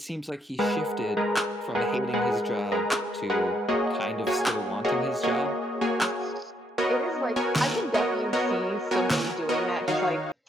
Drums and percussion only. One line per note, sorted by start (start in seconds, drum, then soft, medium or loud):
1.36 clap medium
2.91 clap medium
4.46 clap medium
6.01 clap medium
7.56 snare loud
7.56 clap medium
9.10 snare loud
9.10 clap medium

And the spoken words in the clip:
seems like he shifted from hating his job to kind of still wanting his job. It is like I can definitely see somebody doing that. Just like